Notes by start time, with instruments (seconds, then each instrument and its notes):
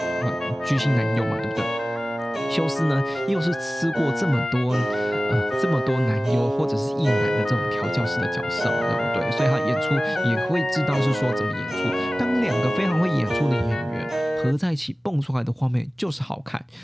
Already playing: harpsichord A3
0.00 bassoon F2, harpsichord F2 D#4 F4, oboe C5
0.22 oboe D#5
0.41 oboe C#5
0.61 oboe D#5
0.78 harpsichord A2, bassoon A2, oboe C5
1.19 oboe A4
1.39 oboe C5
1.55 bassoon A#2, harpsichord A#2 A#3 C#4 F4, oboe C#5
1.79 oboe C5
1.96 oboe F5
2.18 oboe D#5
2.34 bassoon C#3, harpsichord C#3 G#3 C#4 F4, oboe C#5
2.76 oboe D#5
3.15 bassoon C3, harpsichord C3, oboe F5
3.35 oboe F#5
3.53 oboe G#5
3.94 bassoon A#2, harpsichord A#2, oboe F#5
4.32 oboe F5
4.55 oboe C#5
4.70 bassoon G#2, harpsichord G#3 C4 F#4, oboe D#5
4.75 harpsichord G#2
4.93 oboe F#5
5.12 oboe F5
5.32 oboe F#5
5.50 bassoon C3, harpsichord C3, oboe D#5
5.89 oboe C5
6.24 bassoon C#3, harpsichord G#3 C#4 F4
6.28 harpsichord C#3
7.03 bassoon G#2, harpsichord G#3 B3 F4, oboe B4
7.07 harpsichord G#2
7.45 oboe D#5
7.83 bassoon F2, harpsichord F2, oboe F5
8.04 oboe F#5
8.23 oboe G#5
8.43 oboe F5
8.56 harpsichord G#3 A#3 D4, oboe F#5
8.61 bassoon A#2, harpsichord A#2
8.82 oboe D#5
8.99 oboe F5
9.21 oboe D5
9.36 bassoon D#3, harpsichord D#3 A#3 D#4, oboe D#5
9.77 oboe F5
9.98 oboe G#5
10.16 bassoon F#3, harpsichord F#3, oboe F#5
10.37 oboe G#5
10.54 oboe A#5
10.75 oboe F5
10.91 bassoon G#2, harpsichord G#3 B3 D#4, oboe C#5
10.96 harpsichord G#2
11.15 oboe B4
11.33 oboe D#5
11.53 oboe B4
11.68 harpsichord A#3 D#4, oboe A#4
11.72 bassoon F#2, harpsichord F#2
11.93 oboe C#5
12.12 oboe B4
12.47 bassoon G#2, harpsichord G#3 B3 E4
12.51 harpsichord G#2, oboe C#5
12.91 oboe D#5
13.26 bassoon A#2, harpsichord G#3 A#3 F4, oboe D5
13.31 harpsichord A#2
13.51 oboe A#4
13.71 oboe F#4
13.92 oboe F4
14.09 bassoon D#3, harpsichord D#3 A#3 D#4, oboe D#4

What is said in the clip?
呃，居心难用嘛，对不对？修斯呢，又是吃过这么多呃这么多男优或者是异男的这种调教师的角色嘛，对不对？所以他演出也会知道是说怎么演出。当两个非常会演出的演员合在一起蹦出来的画面就是好看。